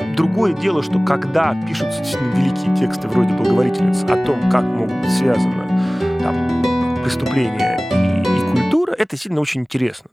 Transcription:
0.00 A2 A4
0.20 F#3
0.38 F#4
0.56 D4
0.90 F#3
1.07 F#4
1.25 D4
1.43 A2
1.61 E3
1.80 E4 D5
1.98 C#4
2.13 D3 B4
2.32 F#3
2.48 D4
2.65 F#3
2.98 D4
3.12 F#3 A4
3.31 D4
3.45 F#3 G4
3.62 D4
3.79 F#3
3.94 D4
4.08 B2 F#4
4.24 B3
4.42 F#3
4.57 D4
4.89 B3
5.03 F#3 A4
5.19 D4
5.34 F#3 A4
5.51 B3
5.69 F#3
5.86 D4
6.00 E2 G4
6.19 B3
6.34 B2
6.49 E4
6.64 B4
6.81 B3
6.96 B2
7.13 E4
7.26 B2 E5
7.44 B3
7.59 B2 F#5
7.78 E4 E5
7.91 F#2 D5
8.09 A3
8.25 F#3 B4
8.41 D4
8.56 A4

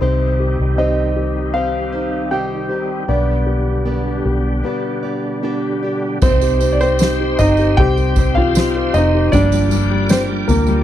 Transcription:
Already playing: D#3 C4 D#4
0.01 C2 C3 G3 C4 D#4 G4 C5
0.40 G4
0.60 C2
0.78 C3 C4 D#4 G4 C5 D#5
1.16 G4
1.54 C4 D#4 G4 C5 F5
1.92 D#4 G4 C5
2.31 C3 C4 D#4 G4 C5 G5
2.69 D#4 G4 C5
3.08 B1 B2 D3 B3 D4 G4 D5
3.46 G4
3.85 B3 D4 G4 B4 D5
4.25 B1 G4
4.63 B3 D4 G4 D5
5.03 D4 G4 D5
5.43 B3 D4 G4 D5
5.83 D4 G4 D5
6.22 C2 C3 G3 C4 D#4 G4 C5 G5 C6, kick, floor tom, crash, tambourine
6.41 G4, tambourine
6.60 C4 D#4 G4, tambourine
6.73 D5
6.81 C4 G4 C5, tambourine
6.99 G3 C4 D#4 G4, snare, tambourine
7.21 G4
7.39 G1 C4 D#4 D#5, floor tom, tambourine
7.57 G4, tambourine
7.77 C2 C4 G4 G5, kick, floor tom
7.97 G4, tambourine
8.16 C4 D#4 G4, kick, tambourine
8.35 F4 G4 F5, floor tom
8.55 G3 C4 D#4 G4, snare, tambourine
8.76 G4
8.93 F1 C4 D#4 G4 D#5, tambourine
9.15 G4
9.32 G1 G2 D3 F3 G3 A#3 D4 F4 G4 A#4 D5 D6, floor tom, tambourine
9.52 G3, tambourine
9.70 F3 G3 A#3 D4 G4, tambourine
9.91 G3
10.09 F3 G3 A#3 C4 D4 G4 C5, snare, tambourine
10.30 G3
10.48 D2 G3 A#3 A#4, floor tom, tambourine
10.67 G3, tambourine

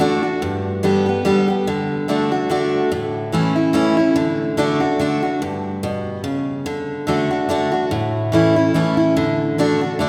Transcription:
0.00 D3 A3 D4 F#4
0.23 D4 F#4
0.42 G2
0.83 D3 G3 B3 G4
1.06 B3 G4
1.25 D3 G3 B3 G4
1.48 B3 G4
1.67 D3
2.08 D3 A3 D4 F#4
2.32 D4 F#4
2.50 D3 A3 D4 F#4
2.92 A2
3.32 E3 A3 C#4 E4
3.56 C#4 E4
3.73 E3 A3 C#4 E4
3.97 C#4 E4
4.16 D3
4.57 D3 A3 D4 F#4
4.80 D4 F#4
4.99 D3 A3 D4 F#4
5.23 D4 F#4
5.42 G2
5.83 B2
6.24 C#3
6.66 D3
7.07 D3 A3 D4 F#4
7.31 D4 F#4
7.49 D3 A3 D4 F#4
7.72 D4 F#4
7.91 A2
8.32 E3 A3 C#4 E4
8.56 C#4 E4
8.74 E3 A3 C#4 E4
8.97 C#4 E4
9.17 D3
9.58 D3 A3 D4 F#4
9.81 D4 F#4
9.99 D3 A3 D4 F#4

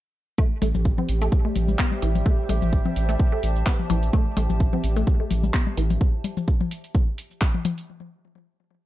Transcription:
0.38 G3 A3 G4, kick, shaker
0.62 A1 A3, open hi-hat, low conga
0.71 A1 C5, high tom, shaker
0.85 E5, kick, shaker
0.98 C4, high tom
1.09 A1, open hi-hat
1.22 A3, open hi-hat, shaker
1.32 kick, shaker
1.45 A3
1.55 A1, open hi-hat, high tom
1.68 low conga, shaker
1.79 B3, kick, clap, shaker
1.92 low conga
2.02 A1 E3, open hi-hat
2.15 open hi-hat, high tom, shaker
2.21 A5
2.26 A3, kick, shaker
2.49 A1 A3, open hi-hat, low conga
2.62 A1, high tom, shaker
2.73 kick, shaker
2.85 C4, high tom
2.96 A1, open hi-hat
3.09 A3, open hi-hat, shaker
3.20 kick, shaker
3.32 A3
3.43 A1, open hi-hat
3.56 shaker
3.66 B3, kick, clap, shaker
3.79 high tom
3.90 A1 E3, open hi-hat, high tom
4.03 open hi-hat, shaker
4.13 A3, kick, shaker
4.37 A1 A3, open hi-hat, low conga
4.50 A1, high tom, shaker
4.60 kick, shaker
4.73 C4, high tom
4.84 A1, open hi-hat
4.96 A3, open hi-hat, shaker
5.07 kick, shaker
5.20 A3
5.30 A1, open hi-hat, high tom
5.43 low conga, shaker
5.54 B3, kick, clap, shaker
5.67 low conga
5.77 A1 E3, open hi-hat
5.90 open hi-hat, high tom, shaker
6.01 kick, shaker
6.24 open hi-hat, low conga
6.37 high tom, shaker
6.48 kick, shaker
6.61 high tom
6.71 open hi-hat
6.84 open hi-hat, shaker
6.95 kick, shaker
7.18 open hi-hat
7.31 shaker
7.41 kick, clap, shaker
7.54 high tom
7.65 open hi-hat, high tom
7.78 open hi-hat, shaker

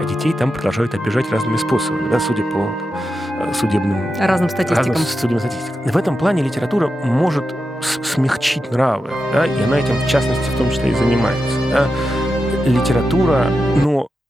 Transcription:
Already playing: D3 G#3 D4 F4 G#4 C5 D5
0.00 F5
0.23 G#4
0.46 D5
0.70 G#3
0.94 D#3 G3 D#4 C5 C6
1.19 C4
1.43 C5
1.68 G4
1.91 G5 A#5
2.16 C5
2.41 G4
2.66 C4
2.90 F2 F3 C4 D4 C5 G#5
3.16 C4
3.42 D5
3.67 C5
3.92 G2 G3 B3 F4 B4 G5
4.20 B3
4.45 D5
4.71 B4
4.96 C3 C4 D#4 C5 F5
5.24 C4
5.50 D#5
5.76 C5
5.99 D#3 D#4 C5 D#5
6.26 C5
6.52 D3 D#5
6.79 C4
7.04 C3 G3
7.32 C4
7.58 D#3 D#5
7.84 C5
8.09 D3 D#5
8.36 C5
8.62 C3 D#5
8.87 C4
9.09 C2 C3 D#3 G3 C4 G4 D#5 C6
9.33 G3
9.57 C4
9.80 G4
10.01 F3 D#4 C5
10.25 G4
10.47 D#3 G5
10.71 C6
10.92 C3 C4 F4 G4 D5 G5 C6
11.17 C5
11.39 D#4 G4
11.62 C4
11.84 D#3 G3 C4 G4 C5
12.07 C4
12.30 F3 G3
12.52 C4
12.74 B1 B2 F3 G3 D4 G4 D6
12.97 B3
13.19 D4
13.40 F4
13.62 B3 D4 G4

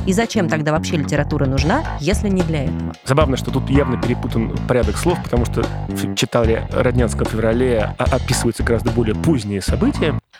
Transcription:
Already playing: A1
0.22 snare
0.35 A2
0.49 high tom
0.76 F#2, mid tom
0.90 mid tom
1.04 mid tom
1.17 F1, floor tom
1.31 floor tom
1.45 floor tom
1.58 E1, kick, crash
1.71 E1
1.84 G#1, ride
2.12 E1, kick, ride
2.39 E1, snare, ride
2.66 E2, ride
2.94 ride
3.21 A1, kick, ride
3.34 A1
3.48 A1, ride
3.75 E2, kick, ride
4.01 G#1, snare, ride
4.27 G#1, ride
4.54 A1, ride
4.83 G1, kick, crash
4.94 G1
5.08 B1, ride
5.36 G1, kick, ride
5.62 G1, snare, ride
5.89 G2, ride
6.17 ride
6.44 F#1, kick, ride
6.56 F#1
6.70 F#1, ride
6.98 C#2, kick, ride
7.24 E1, snare, ride
7.52 E1, ride
7.78 F#1, ride
8.06 E1, kick, crash
8.19 E1
8.32 G#1, ride
8.60 E1, kick, ride
8.87 E1, snare, ride
9.13 E2, ride
9.42 ride
9.68 A1, kick, ride
9.80 A1
9.94 A1, ride

